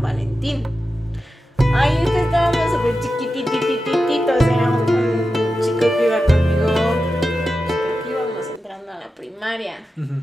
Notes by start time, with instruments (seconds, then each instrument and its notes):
Already playing: upright bass A1
0.65 darbuka tek
0.89 darbuka ka
1.59 upright bass A1, ney B4, qanun B4, darbuka dum
2.05 ney A4, qanun A4, darbuka tek
2.52 ney A#4, qanun B4
2.67 ney B4
3.47 ney A4, qanun A4
3.54 qanun B4
3.60 ney A4, qanun A4
3.86 qanun G#4
3.93 qanun F4, darbuka tek
4.03 ney B4
4.14 ney A4
4.23 ney G#4
4.30 ney A4
4.39 upright bass A2, qanun E4, ney E4, darbuka dum
4.64 darbuka ka
4.79 ney G#4
4.87 ney F4, qanun F4
5.34 ney A4, qanun A4, darbuka tek
5.58 darbuka ka
5.81 ney D5, qanun D5
6.28 upright bass E2, ney C5, qanun C5, darbuka dum
6.68 qanun C5
6.75 ney B4, qanun B4, darbuka tek
6.99 ney C5, darbuka ka
7.12 ney B4
7.22 ney A4, qanun C5, darbuka ka
7.31 ney B4
7.46 qanun B4
7.62 ney B4
7.68 ney A4, qanun A4, darbuka ka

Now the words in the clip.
Valentín. Ay, este estábamos súper chiquitititititos, era un, un chico que iba conmigo, pues creo que íbamos entrando a la primaria.